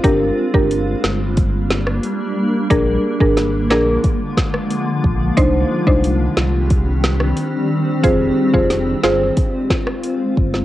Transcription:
<<
  \new Staff \with { instrumentName = "Synth pluck" } { \time 4/4 \key c \minor \tempo 4 = 90 <d' g' bes'>16 r8 <d' g' bes'>16 r2. | <d' aes' bes'>16 r8 <d' aes' bes'>16 r8 <d' aes' bes'>16 r2 r16 | <d' ees' c''>16 r8 <d' ees' c''>16 r2. | <f' aes' c''>16 r8 <f' aes' c''>16 r8 <f' aes' c''>16 r2 r16 | }
  \new Staff \with { instrumentName = "Ambient pad" } { \time 4/4 \key c \minor << { <g d'>1 | <d f aes f'>1 | <ees g c' g'>1 | <aes f'>1 | } \\ { bes1~ | bes1 | d'1 | r1 | } >> }
  \new Staff \with { instrumentName = "Sub bass" } { \clef bass \time 4/4 \key c \minor g,,8 r16 g,,8. g,,4. r4 | bes,,8 r16 aes,,8. bes,,8 r4. bes,,8 | c,8 r16 c,8. c,4. r4 | f,,8 r16 f,,8. g,,8 r4. g,,8 | }
  \new DrumStaff \with { instrumentName = "Drums" } \drummode { \time 4/4 <hh bd>8. bd16 hh8 sn8 <hh bd>8 sn16 ss16 hh4 | <hh bd>8. bd16 <hh sn>8 sn8 <hh bd>8 <bd sn>16 ss16 hh8 bd8 | <hh bd>8. bd16 hh8 sn8 <hh bd>8 sn16 ss16 hh4 | <hh bd>8. bd16 <hh sn>8 sn8 <hh bd>8 <bd sn>16 ss16 hh8 bd16 sn16 | }
>>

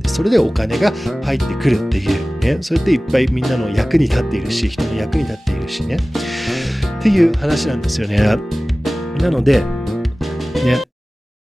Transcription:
<<
  \new Staff \with { instrumentName = "Soprano saxophone" } { \time 4/4 \key c \minor \tempo 4 = 88 r1 | r1 | r1 | r2. r8 c''8 | }
  \new Staff \with { instrumentName = "Grand piano" } { \time 4/4 \key c \minor << { r1 | r2. ees''16 f''16 g''8 | r1 | r1 | } \\ { <f bes ees' bes'>8 r8 <f bes ees' g'>8 r8 <f bes ees' bes'>8 r8 <f bes ees' g'>8 r8 | <f bes ees' g'>8 r8 <f bes ees' f'>8 r8 <f bes ees' g'>8 r8 <f bes ees' g'>8 r8 | <f bes ees' g'>8 r8 <f bes ees' f'>8 r8 <f bes ees' f'>8 r8 <f bes ees' g'>8 r8 | <f bes ees' g'>8 r8 <f bes ees' bes'>8 r8 <f bes ees' f'>8 r8 <f bes ees' g'>8 r8 | } >> }
  \new Staff \with { instrumentName = "Fingered electric bass" } { \clef bass \time 4/4 \key c \minor c,16 r16 ees,4 c16 c,8. bes,16 r16 ees,8 ees,16 r16 | c,16 r16 ees,4 c16 c,8. bes,16 r16 ees,8 ees,16 r16 | c,16 r16 ees,4 c16 c,8. bes,16 r16 ees,8 ees,16 r16 | c,16 r16 ees,4 c16 c,8. bes,16 r16 ees,8 ees,16 r16 | }
  \new DrumStaff \with { instrumentName = "Drums" } \drummode { \time 4/4 <hh bd>8 hh16 bd16 <hh sn>8 hh8 <hh bd>8 hh16 <bd sn>16 <hh sn>8 <hh bd>8 | <hh bd>8 hh16 bd16 <hh sn>8 <hh bd>8 <hh bd>8 hh16 <bd sn>16 <hh sn>8 <hho bd>8 | <hh bd>8 hh16 <bd sn>16 <hh sn>8 hh8 <hh bd>8 hh16 bd16 <hh sn>8 <hh bd>16 sn16 | <hh bd>8 <hh sn>16 bd16 <hh sn>8 <hh bd>8 <hh bd>8 hh16 bd16 sn16 sn16 sn16 sn16 | }
>>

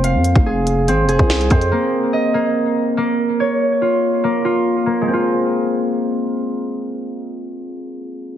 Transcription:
<<
  \new Staff \with { instrumentName = "Harp" } { \time 4/4 \key f \minor \tempo 4 = 143 <c' f''>4 aes'4 c'8 aes'4 c'8 | bes4 ees''8 bes4. bes4 | des''4 f'4 bes8 f'4 bes8 | <aes c' f'>1~ |
<aes c' f'>1 | }
  \new Staff \with { instrumentName = "808-style bass" } { \clef bass \time 4/4 \key f \minor f,,16 f,8 f,,4~ f,,16 aes,,16. f,,16. c,8. f,8 | r1 | r1 | r1 |
r1 | }
  \new DrumStaff \with { instrumentName = "Drums" } \drummode { \time 4/4 hh8 hh16 bd16 r8 hh8 hh8 hh16 bd16 sn16 hh16 <hh bd>16 hh16 | r4 r4 r4 r4 | r4 r4 r4 r4 | r4 r4 r4 r4 |
r4 r4 r4 r4 | }
>>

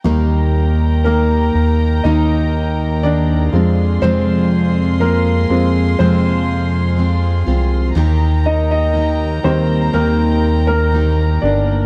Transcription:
<<
  \new Staff \with { instrumentName = "String section" } { \time 4/4 \key ees \major \tempo 4 = 61 <bes' g'' bes''>2.~ <bes' g'' bes''>8 <aes' f'' c'''>8~ | <aes' f'' c'''>1 | <bes' g'' bes''>1 | }
  \new Staff \with { instrumentName = "Grand piano" } { \time 4/4 \key ees \major r4 <bes bes'>4 <ees' ees''>4 <d' d''>4 | <c' c''>4 <bes bes'>4 <c' c''>4. r8 | r8 <ees' ees''>16 <ees' ees''>8. <c' c''>8 <bes bes'>8. <bes bes'>8. <d' d''>8 | }
  \new Staff \with { instrumentName = "Grand piano" } { \clef bass \time 4/4 \key ees \major <ees g bes>2.~ <ees g bes>8 <f aes c'>8~ | <f aes c'>4. <f aes c'>8 r2 | r4. <ees g bes>8 r2 | }
  \new Staff \with { instrumentName = "Steel-string acoustic guitar" } { \time 4/4 \key ees \major <ees bes ees' g'>4 <ees bes ees' g'>4 <ees bes ees' g'>4 <ees bes ees' g'>8 <f aes c' f'>8 | <f, c f aes c' f'>4 <f aes c' f'>4 <f, c f aes c' f'>4 <f aes c' f'>8 <f aes c' f'>8 | <ees bes ees' g'>4 <ees bes ees' g'>8 <bes ees' g'>8 <ees bes ees' g'>4 <ees bes ees' g'>8 <bes ees' g'>8 | }
  \new Staff \with { instrumentName = "Analog synth bass" } { \clef bass \time 4/4 \key ees \major ees,4. ees,8 ees,4. f,8 | f,4. f,8 f,4. c,8 | ees,4. ees,8 ees,4. g,,8 | }
>>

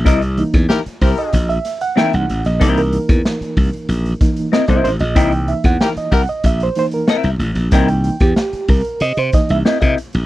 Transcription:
<<
  \new Staff \with { instrumentName = "Reed electric piano" } { \time 4/4 \key c \mixolydian \tempo 4 = 94 e''8. r8. c''16 dis''8 e''8 fis''16 g''16 fis''8 dis''16~ | dis''16 bes'2~ bes'8 r16 dis''16 c''16 c''16 dis''16 | g''8 e''16 fis''16 g''16 dis''16 fis''16 dis''16 e''16 c''16 c''16 bes'8 r8. | g''8. g'8. bes'8 dis''16 c''16 dis''16 e''16 dis''8 r8 | }
  \new Staff \with { instrumentName = "Reed electric piano" } { \time 4/4 \key c \mixolydian r8 <e bes dis'>8 r2 <e bes dis'>8 r8 | <e bes dis'>2~ <e bes dis'>8 <e bes dis'>8 r4 | <e bes dis'>4. r4 <e bes dis'>8 r4 | <e bes dis'>8 r2 <e bes dis'>8 r4 | }
  \new Staff \with { instrumentName = "Clean electric guitar" } { \time 4/4 \key c \mixolydian <c' e' bes' dis''>16 r2 r8. <c' e' bes' e''>16 r8. | <c' e' bes' dis''>16 r2 r8. <c' e' bes' dis''>16 <c' e' bes' dis''>16 r8 | <c' e' bes' dis''>16 r2 r8. <c' e' bes' e''>16 r8. | <c' e' bes' dis''>16 r2 r8. <c' e' bes' dis''>16 <c' e' bes' dis''>16 r8 | }
  \new Staff \with { instrumentName = "Horn section" } { \time 4/4 \key c \mixolydian r4 <e' g' bes'>16 r16 <e' g' bes'>8. r4. r16 | r1 | r4 <e' g' bes'>16 r16 <e' g' bes'>16 r2 r16 | r1 | }
  \new Staff \with { instrumentName = "Slap bass" } { \clef bass \time 4/4 \key c \mixolydian c,8. e,16 r8 c,16 r16 bes,,8 r8. c,16 a,,16 bes,,16 | c,8. e,16 r8 c,16 r16 bes,,8 r8. c,16 a,,16 bes,,16 | c,8. e,16 r8 c,16 r16 bes,,8 r8. c,16 a,,16 bes,,16 | c,8. e,16 r8 c,16 r16 c16 c16 r16 c,16 r16 c16 r16 bes,,16 | }
  \new DrumStaff \with { instrumentName = "Drums" } \drummode { \time 4/4 <hh bd>16 hh16 hh16 <hh bd>16 sn16 hh16 <hho bd>16 hh16 <hh bd>16 hh16 <hh sn>16 hh16 sn16 hh16 hh16 <hh sn>16 | <hh bd>16 hh16 hh16 <hh bd>16 sn16 hh16 <hho bd>16 hh16 hh16 hh16 <hh bd sn>16 hh16 sn16 <hh bd>16 hh16 hh16 | <hh bd>16 hh16 hh16 <hh bd>16 sn16 hh16 <hho bd>16 hh16 <hh bd>16 hh16 <hh sn>16 hh16 sn16 hh16 hh16 <hh sn>16 | <hh bd>16 hh16 hh16 <hh bd>16 sn16 hh16 <hho bd>16 hh16 hh16 hh16 <hh bd sn>16 hh16 sn16 <hh bd>16 hh16 <hh sn>16 | }
>>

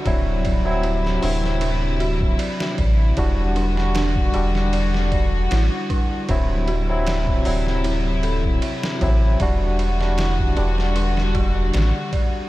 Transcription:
<<
  \new Staff \with { instrumentName = "Synth bell" } { \time 4/4 \key e \minor \tempo 4 = 77 d''8 d''8 e'8 d'8 d'8 fis'8 d''8 d''8 | e'8 d'8 d'8 fis'8 d''8 d''8 e'8 d'8 | d'8 fis'8 d''8 d''8 e'8 a'8 e''8 e'8 | d''8 d''8 e'8 d'8 d'8 fis'8 d''8 d''8 | }
  \new Staff \with { instrumentName = "Tine electric piano" } { \time 4/4 \key e \minor <fis c' e'>8. <fis c' e'>8. <fis c' e'>2~ <fis c' e'>8 | <g d' fis'>8. <g d' fis'>8. <g d' g'>16 r2 r16 | <fis c' e'>8. <fis c' e'>8. <fis c' e'>2 <fis c' e'>8 | <g d' fis'>8. <g d' fis'>8. <g d' g'>16 r2 r16 | }
  \new Staff \with { instrumentName = "String section" } { \clef bass \time 4/4 \key e \minor <c fis e'>1 | <d g fis'>1 | <c fis e'>1 | <d g fis'>1 | }
  \new Staff \with { instrumentName = "Sub bass" } { \clef bass \time 4/4 \key e \minor d,,4. d,,4. r8 a,,8 | e,,4. e,,4. a,,8 r8 | d,,4. d,,4. r8 a,,8 | e,,4. e,,4. a,,8 r8 | }
  \new DrumStaff \with { instrumentName = "Drums" } \drummode { \time 4/4 <bd cymr>8 <bd cymr>8 cymr16 sn16 hho16 sn16 cymr8 cymr16 bd16 cymr16 sn16 <bd cymr>8 | <bd cymr>8 cymr16 sn16 <cymr sn>16 bd16 cymr16 sn16 cymr16 sn16 <bd cymr>8 <cymr sn>8 <bd cymr>8 | <bd cymr>8 cymr8 <cymr sn>16 bd16 hho16 sn16 cymr8 cymr16 bd16 cymr16 sn16 <bd cymr>8 | <bd cymr>8 cymr16 sn16 <cymr sn>16 bd16 cymr16 sn16 cymr16 sn16 <bd cymr>8 <cymr sn>8 <bd cymr>8 | }
>>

